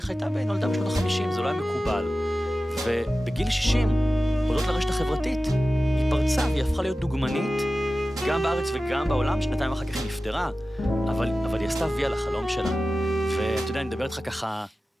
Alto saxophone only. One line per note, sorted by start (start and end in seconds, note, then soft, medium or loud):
0.09 1.02 D#4 medium
1.01 1.61 F#4 medium
1.59 1.88 G#4 medium
1.92 3.35 G#4 medium
3.73 4.63 D#4 medium
4.61 5.21 F#4 medium
5.20 5.49 D#4 medium
5.51 6.95 D#4 medium
7.34 8.16 G#4 medium
8.21 8.81 G4 medium
8.79 9.11 F4 medium
9.09 9.97 D#4 medium
10.92 11.83 E4 medium
11.82 12.44 G#4 medium
12.43 12.73 F#4 medium
12.72 14.20 G4 medium